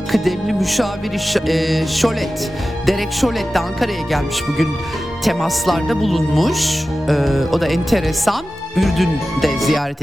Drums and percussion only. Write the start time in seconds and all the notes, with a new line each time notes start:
1.82 snare
2.01 snare
2.21 snare
2.40 snare
2.59 kick, floor tom
3.18 floor tom
3.38 cross-stick
4.15 kick, floor tom
4.74 floor tom
4.93 cross-stick
5.52 floor tom
5.71 floor tom
6.29 floor tom
6.50 cross-stick
7.27 kick, floor tom
7.85 floor tom
8.04 kick, crash
8.83 kick, floor tom, crash, tambourine
9.21 tambourine
9.41 floor tom
9.61 snare, tambourine